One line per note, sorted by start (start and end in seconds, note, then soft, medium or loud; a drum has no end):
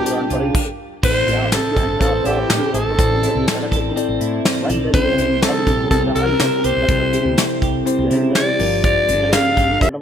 0.00 0.56 A#2 medium
0.00 0.59 G3 medium
0.00 0.57 D4 medium
0.00 0.29 F4 medium
0.00 0.57 F4 medium
0.00 0.56 G4 medium
0.00 0.76 G4 loud
0.00 0.56 A#4 medium
0.00 0.59 A#4 medium
0.00 0.49 A5 medium
0.06 0.59 D4 medium
0.06 closed hi-hat medium
0.30 0.49 C2 loud
0.30 0.59 F4 medium
0.30 closed hi-hat medium
0.55 kick loud
0.55 crash medium
1.03 1.22 A1 medium
1.03 1.73 A2 medium
1.03 1.83 C4 medium
1.03 1.52 C4 medium
1.03 1.83 E4 medium
1.03 1.83 A4 medium
1.03 1.83 C5 medium
1.03 1.55 C5 loud
1.03 kick loud
1.03 crash medium
1.27 1.55 A1 loud
1.27 2.25 E4 medium
1.27 closed hi-hat medium
1.52 2.00 C4 medium
1.52 2.01 A4 loud
1.52 snare loud
1.52 closed hi-hat medium
1.52 tambourine medium
1.77 1.95 G1 medium
1.77 2.72 A4 medium
1.77 kick medium
1.77 closed hi-hat medium
2.00 2.19 A1 loud
2.00 2.80 C4 medium
2.00 2.49 C4 medium
2.00 2.80 E4 medium
2.00 2.80 A4 medium
2.00 2.28 A4 medium
2.00 2.07 B4 medium
2.00 kick medium
2.00 closed hi-hat medium
2.07 2.83 C5 medium
2.25 2.44 A1 medium
2.25 3.22 E4 medium
2.25 2.74 G4 medium
2.25 closed hi-hat medium
2.50 2.59 A2 medium
2.50 2.98 C4 medium
2.50 snare loud
2.50 closed hi-hat medium
2.50 tambourine medium
2.74 2.83 A1 medium
2.74 3.70 A4 medium
2.74 3.68 A4 medium
2.74 closed hi-hat medium
2.86 2.96 G#1 medium
2.98 3.26 A1 loud
2.98 3.68 A2 medium
2.98 3.47 C4 medium
2.98 3.78 C4 medium
2.98 3.78 E4 medium
2.98 3.78 A4 medium
2.98 3.78 D5 medium
2.98 kick loud
2.98 closed hi-hat loud
3.23 4.20 E4 medium
3.23 closed hi-hat medium
3.35 3.44 C2 medium
3.48 3.96 C4 medium
3.48 snare loud
3.48 closed hi-hat medium
3.48 tambourine medium
3.71 3.90 A1 medium
3.71 4.69 A4 medium
3.71 kick medium
3.71 closed hi-hat medium
3.96 4.75 C4 medium
3.96 4.45 C4 medium
3.96 4.76 E4 medium
3.96 4.76 A4 medium
3.96 4.76 D5 medium
3.96 closed hi-hat medium
4.09 4.18 A1 medium
4.21 4.39 A2 medium
4.21 5.18 E4 medium
4.21 closed hi-hat medium
4.45 5.42 C4 medium
4.45 snare loud
4.45 closed hi-hat medium
4.45 tambourine medium
4.69 4.88 B1 medium
4.69 4.99 A4 medium
4.69 closed hi-hat medium
4.94 5.12 C2 loud
4.94 5.63 C3 medium
4.94 6.88 G3 medium
4.94 5.73 C4 medium
4.94 5.73 E4 medium
4.94 5.73 G4 medium
4.94 5.44 C5 loud
4.94 5.74 C5 medium
4.94 kick loud
4.94 closed hi-hat loud
5.18 5.46 C2 medium
5.18 6.15 E4 medium
5.18 closed hi-hat medium
5.42 5.90 C4 medium
5.42 5.90 A4 loud
5.42 snare loud
5.42 closed hi-hat medium
5.42 tambourine medium
5.67 5.85 A#1 medium
5.67 6.63 G4 medium
5.67 kick medium
5.67 closed hi-hat medium
5.90 6.09 C2 medium
5.90 6.70 C4 medium
5.90 6.38 C4 medium
5.90 6.70 E4 medium
5.90 6.71 G4 medium
5.90 6.02 A4 medium
5.90 6.71 A#4 medium
5.90 kick medium
5.90 closed hi-hat medium
6.15 6.34 C2 medium
6.15 6.27 D4 medium
6.15 6.66 A#4 loud
6.15 closed hi-hat medium
6.27 7.11 E4 medium
6.39 6.49 C3 medium
6.39 7.36 C4 medium
6.39 snare loud
6.39 closed hi-hat medium
6.39 tambourine medium
6.64 6.74 C2 medium
6.64 7.61 G4 medium
6.64 7.62 C5 loud
6.64 closed hi-hat medium
6.76 6.86 B1 medium
6.88 7.16 C2 loud
6.88 7.58 C3 medium
6.88 8.59 G3 medium
6.88 7.68 C4 medium
6.88 7.68 E4 medium
6.88 7.68 G4 medium
6.88 7.68 A4 medium
6.88 kick loud
6.88 closed hi-hat loud
7.13 8.09 E4 medium
7.13 closed hi-hat medium
7.25 7.34 D2 medium
7.37 7.85 C4 medium
7.37 snare loud
7.37 closed hi-hat medium
7.37 tambourine medium
7.62 7.80 C2 medium
7.62 8.87 G4 medium
7.62 kick medium
7.62 closed hi-hat medium
7.86 8.59 C4 medium
7.86 8.34 C4 medium
7.86 8.59 E4 medium
7.86 8.59 G4 medium
7.86 8.60 C5 medium
7.86 closed hi-hat medium
7.99 8.08 C2 medium
8.10 8.29 C3 medium
8.10 8.64 E4 medium
8.10 closed hi-hat medium
8.35 8.64 C4 medium
8.35 8.81 D5 loud
8.35 snare loud
8.35 closed hi-hat medium
8.35 tambourine medium
8.59 8.96 G1 medium
8.59 9.29 G2 medium
8.59 8.83 F3 medium
8.59 9.39 D4 medium
8.59 9.39 F4 medium
8.59 9.39 G4 medium
8.59 9.39 A#4 medium
8.59 open hi-hat medium
8.84 9.89 F3 medium
8.84 9.35 D5 loud
8.84 kick loud
8.84 closed hi-hat loud
9.08 9.36 G1 loud
9.08 9.89 D4 medium
9.08 closed hi-hat medium
9.32 9.80 A#3 medium
9.32 9.81 F5 loud
9.32 snare loud
9.32 closed hi-hat medium
9.32 tambourine medium
9.57 9.75 G1 medium
9.57 9.89 G4 medium
9.57 kick medium
9.57 closed hi-hat medium
9.81 9.89 F1 loud
9.81 9.89 A#3 medium
9.81 9.89 D4 medium
9.81 9.89 F4 medium
9.81 9.89 G4 medium
9.81 9.89 A#4 medium
9.81 9.89 F5 loud
9.81 kick medium
9.81 closed hi-hat medium